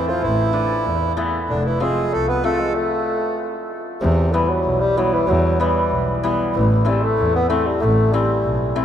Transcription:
Already playing: E3
0.07 F3 F4
0.21 A1 E3 E4
0.53 E3 A3 D4
0.85 E2
1.17 E3 A3 B3
1.48 F1 D3 D4
1.65 E3 E4
1.80 F3 G#3 A3 C4 G#4
2.12 C2 A3 A4
2.28 B3 B4
2.43 F3 A3 C4 A4
2.60 G#3
2.75 A3
4.01 E2 C3
4.32 E3 G3 B3
4.49 F#3
4.64 B1
4.81 G3
4.97 E3 F#3 G3 B3
5.14 E3
5.27 E2 F#3
5.60 E3 G3 B3
5.90 B1
6.23 E3 G3 B3
6.54 A1 E3
6.85 E3 G3 A3 C4
7.03 A3
7.17 E2
7.36 B3
7.49 E3 A3 C4
7.67 G3
7.80 A1 A3
8.13 E3 G3 A3 C4
8.43 B1
8.75 E3 A3 C4

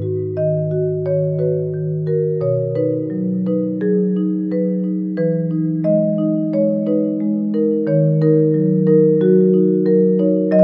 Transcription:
Already playing: G#2 B4
0.02 F#4
0.37 D#3 D#5
0.71 F#4
1.06 D#3 C#5
1.39 F#4 B4
1.74 D#3
2.07 F#4 A#4
2.41 B2 C#5
2.75 D#4 B4
3.10 F#3
3.46 D#4 B4
3.81 F#3 G#4
4.17 D#4
4.51 F#3 B4
4.84 D#4
5.17 E3 B4
5.51 D#4
5.84 G#3 D#5
6.18 D#4
6.53 G#3 C#5
6.86 D#4 B4
7.20 G#3
7.54 D#4 A#4
7.87 D#3 C#5
8.22 D#4 A#4
8.54 F#3
8.87 D#4 A#4
9.21 F#3 F#4
9.54 D#4
9.86 F#3 A#4
10.19 D#4 C#5
10.52 F#3 D#5
10.59 D#5

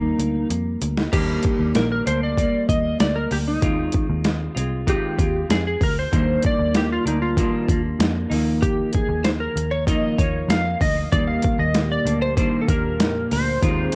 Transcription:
Already playing: D#2 D#3 G3 A#3 D#4
0.19 D2, closed hi-hat
0.50 F2, closed hi-hat
0.82 D2, closed hi-hat
0.97 snare
1.12 D#2 D#3 G3 A#3 D4 G4, kick, closed hi-hat, crash
1.43 kick, closed hi-hat
1.59 D#2
1.75 A#1 A#4, snare, closed hi-hat
1.92 A#4
2.06 D2 G3 A#3 D4 C5, closed hi-hat
2.23 D5
2.37 G3 A#3, kick, closed hi-hat
2.69 D#2 D#5, kick, closed hi-hat
3.00 D2 D5, snare, closed hi-hat
3.16 A#4
3.31 D2 G4, open hi-hat
3.48 D#4
3.61 D#2 D#3 G#3 C4 F4, kick, closed hi-hat
3.92 kick, closed hi-hat
4.10 D#2
4.25 snare, closed hi-hat
4.55 C2 G#3 C4 F4, closed hi-hat
4.87 D#3 G#3 C4 F4 G4, kick, closed hi-hat
5.17 D#2 G#3 C4 F4, kick, closed hi-hat
5.49 F2 G#4, snare, closed hi-hat
5.67 G#4
5.81 D2 A#4, kick, open hi-hat
5.99 C5
6.12 D#2 D#3 G3 A#3 D4, kick, closed hi-hat
6.42 D5, kick, closed hi-hat
6.59 D#2
6.74 G4, snare, closed hi-hat
6.92 F4
7.05 D2 G3 A#3 D4 D#4, closed hi-hat
7.22 F4
7.37 D#3 G3 A#3 D4, kick, closed hi-hat
7.68 D#2 G3 A#3 D4, kick, closed hi-hat
7.99 F2, snare, closed hi-hat
8.30 D#2 F3 A#3 D#4, open hi-hat
8.34 D#3
8.62 G4, kick, closed hi-hat
8.93 G#4, kick, closed hi-hat
9.09 D#2
9.24 C5, snare, closed hi-hat
9.40 A#4
9.56 D#2, closed hi-hat
9.71 C#5
9.87 D#3 F3 A#3 D#4 D#5, kick, closed hi-hat
10.18 D#2 F3 A#3 D#4 C#5, kick, closed hi-hat
10.48 F2 F5, snare, closed hi-hat
10.81 D2 D#5, kick, open hi-hat
11.12 D#2 A#2 D#3 G3 A#3 G4 D5, kick, closed hi-hat
11.27 F5
11.42 kick, closed hi-hat
11.59 D#2 D#5
11.74 snare, closed hi-hat
11.92 D5
12.05 D2 G3 A#3 D4, closed hi-hat
12.22 C5
12.37 D#3 G3 A#3 D4 C5, kick, closed hi-hat
12.62 A4
12.68 D#2 G3 A#3 D4 A#4, kick, closed hi-hat
13.00 F2, snare, closed hi-hat
13.31 D2 C5, open hi-hat
13.62 D#2 D#3 G#3 C4 F4 G4 G#4, kick, closed hi-hat

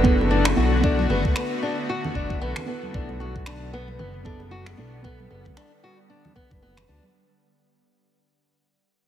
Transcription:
Already playing: F#1 D3 A3 B3 E4 F#4 A4
0.03 B3 E4 A4, kick, high bongo
0.21 high bongo
0.31 D4
0.45 finger snap, high bongo
0.56 B1 B3 E4 F#4 A4
0.81 B3 D4 E4, kick
0.85 A4
0.99 high conga
1.09 F#1 B3, high bongo
1.25 D2, kick
1.36 B3, finger snap
1.63 D4, high bongo
1.89 F#4
2.04 low conga
2.15 F#1 D4, kick
2.30 kick
2.41 B1 B3
2.56 finger snap, high bongo, low conga
2.66 B3 E4 A4
2.83 high conga
2.91 B1 G3 B3 D4 E4, kick
2.95 A4
3.09 high conga
3.20 F#4, high bongo
3.36 kick
3.46 D4, finger snap
3.73 B3, high bongo
3.88 high conga
3.99 F#1 B3, low conga
4.24 B3 D4 E4 A4, kick, high bongo
4.40 high bongo
4.51 F#4
4.66 finger snap, high bongo
4.77 B1 B3 D4 E4 A4
5.02 B3 E4, kick
5.07 A4
5.20 high conga
5.30 F#1 B3, high bongo
5.45 D2, kick, low conga
5.57 D4, finger snap
5.83 F#4, high bongo
6.10 D4
6.24 high conga, low conga
6.36 B3, kick
6.51 F#1, kick, high conga
6.62 B3
6.77 finger snap, high bongo, low conga
6.88 D2 D4, high bongo
7.03 high conga

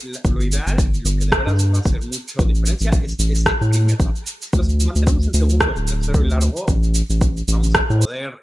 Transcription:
0.14 cabasa
0.25 G1, kick, cabasa
0.40 cabasa
0.52 cabasa
0.66 G1, cabasa
0.78 kick, cabasa
0.94 cabasa
1.05 G1, cabasa
1.21 cabasa
1.32 kick, cross-stick, cabasa
1.47 G2, cabasa
1.59 cabasa
1.74 cabasa
1.85 G1, kick, cabasa
2.01 cabasa
2.13 cabasa
2.28 cabasa
2.39 A1, kick, cabasa
2.55 cabasa
2.66 cabasa
2.81 A1, cabasa
2.92 kick, cabasa
3.08 cabasa
3.19 A1, cabasa
3.35 cabasa
3.46 kick, cross-stick, cabasa
3.61 A2, cabasa
3.73 cabasa
3.89 cabasa
3.99 A1, kick, cabasa
4.16 cabasa
4.27 cabasa
4.42 cabasa
4.53 D2, kick, cabasa
4.69 cabasa
4.80 cabasa
4.96 D2, cabasa
5.07 kick, cabasa
5.23 cabasa
5.34 D2, cabasa
5.50 cabasa
5.61 kick, cross-stick, cabasa
5.76 D1, cabasa
5.88 cabasa
6.03 cabasa
6.14 D2, kick, cabasa
6.30 cabasa
6.41 cabasa
6.57 cabasa
6.68 A1, kick, cabasa
6.83 cabasa
6.95 cabasa
7.10 A1, cabasa
7.21 kick, cabasa
7.37 cabasa
7.48 A1, cabasa
7.64 cabasa
7.75 kick, cross-stick, cabasa
7.90 A2, cabasa
8.02 cabasa

